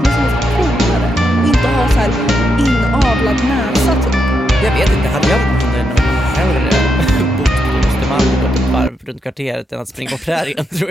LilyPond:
<<
  \new Staff \with { instrumentName = "Clean electric guitar" } { \time 4/4 \key c \minor \tempo 4 = 81 f''4. d''8 c''4 bes'8 f''8 | ees''4. d''8 c''4 g'4 | bes'4 c''4 ees''4. r8 | }
  \new Staff \with { instrumentName = "Overdriven electric guitar" } { \time 4/4 \key c \minor <bes, d f bes d' aes'>2 <bes, d f bes d' aes'>2 | <c g c' ees' g'>2 <c g c' ees' g'>2 | <c g c' ees' g'>2 <c g c' ees' g'>2 | }
  \new Staff \with { instrumentName = "Fingered electric bass" } { \clef bass \time 4/4 \key c \minor bes,,8 bes,,8 bes,,8 f,8 bes,,4 bes,,4 | c,4 c,4 c,4 c,4 | c,8 c,8 c,8 g,8 c,4 c,4 | }
  \new DrumStaff \with { instrumentName = "Drums" } \drummode { \time 4/4 <bd cymr>8 cymr16 sn16 <cymr sn>8 cymr8 <bd cymr>8 <bd cymr>16 sn16 <cymr sn>8 cymr8 | <bd cymr>8 cymr8 <cymr sn>8 cymr8 <bd cymr>8 <bd cymr>8 <cymr sn>8 cymr8 | <bd cymr>8 cymr8 <cymr sn>8 <bd cymr>8 <bd cymr>8 <bd cymr>16 sn16 <cymr sn>8 cymr8 | }
>>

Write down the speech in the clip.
med sina polare och inte ha så här inavlad näsa typ. Jag vet inte, hade jag varit en hund hade jag nog hellre bott på Östermalm och gått ett varv runt kvarteret än att springa på prärien tror